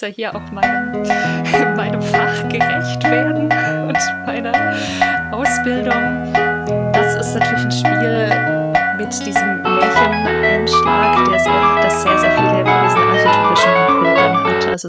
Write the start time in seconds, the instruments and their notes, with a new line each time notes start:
0.32 nylon-string guitar E2
0.63 nylon-string guitar B3, low agogo
0.94 nylon-string guitar G#3
1.10 low agogo
1.24 nylon-string guitar E3 B3
1.54 nylon-string guitar G#4, low agogo
1.82 nylon-string guitar B2 G#3
2.14 nylon-string guitar G#4, low agogo
2.44 nylon-string guitar B3
2.61 low agogo
2.74 nylon-string guitar B2
3.04 nylon-string guitar D#4, low agogo
3.35 nylon-string guitar A3
3.51 low agogo
3.65 nylon-string guitar D#3 D#4
3.95 nylon-string guitar F#2, low agogo
4.27 nylon-string guitar C#4
4.54 nylon-string guitar G#2, low agogo
4.87 nylon-string guitar F#2
5.01 low agogo
5.16 nylon-string guitar E2
5.45 nylon-string guitar B3, low agogo
5.76 nylon-string guitar G#3
5.91 low agogo
6.05 nylon-string guitar E3 B3
6.35 nylon-string guitar G#4, low agogo
6.67 nylon-string guitar B2 G#3
6.94 nylon-string guitar G#4, low agogo
7.25 nylon-string guitar B3
7.41 low agogo
7.55 nylon-string guitar B2
7.85 nylon-string guitar D#4, low agogo
8.15 nylon-string guitar A3
8.31 low agogo
8.46 nylon-string guitar D#3 D#4
8.73 nylon-string guitar F#2, low agogo
9.05 nylon-string guitar B3
9.21 nylon-string guitar C#4
9.36 nylon-string guitar A3, low agogo
9.64 nylon-string guitar F#3 B3, clean electric guitar F#4 A4
9.81 nylon-string guitar C#4, low agogo
9.94 nylon-string guitar E2, clean electric guitar G#4 B4 E5
10.12 clean electric guitar G#5
10.25 nylon-string guitar E4, clean electric guitar F#4 A4
10.43 clean electric guitar E5
10.73 clean electric guitar D6
10.86 nylon-string guitar B3, clean electric guitar E4 G#4
11.03 clean electric guitar G#5
11.16 clean electric guitar B3 F#4 D6
11.33 clean electric guitar E5
11.46 nylon-string guitar E2, clean electric guitar E4 G#4
11.63 clean electric guitar D6
11.77 clean electric guitar E5
11.94 muted clean electric guitar stroke
12.06 clean electric guitar D#4 F#4 D6
12.23 clean electric guitar E5
12.37 nylon-string guitar B2 F#3 A3 D#4, clean electric guitar A5
12.66 clean electric guitar E4 G#4 F#5
12.84 clean electric guitar A5
12.96 nylon-string guitar A2, clean electric guitar F#4 A4 D6
13.14 clean electric guitar D#5
13.26 nylon-string guitar G#2, clean electric guitar G#4 B4 A5
13.44 clean electric guitar D6
13.55 nylon-string guitar F#2, clean electric guitar A4 C#5 E5
13.75 clean electric guitar F#5
13.88 nylon-string guitar C#4, clean electric guitar D6
13.99 clean electric guitar B4
14.05 clean electric guitar E5
14.16 nylon-string guitar G#2, clean electric guitar A4 C#5 F#5
14.35 clean electric guitar D6
14.45 nylon-string guitar F#2, clean electric guitar F#4 A4